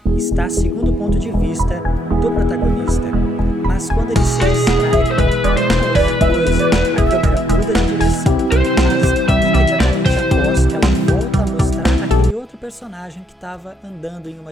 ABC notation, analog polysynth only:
X:1
M:4/4
L:1/16
Q:1/4=117
K:Ephr
V:1 name="Analog polysynth"
z16 | z16 | z2 d z3 e3 z d z3 d z | e z2 d z2 e3 z e z4 z |
z16 | z16 |]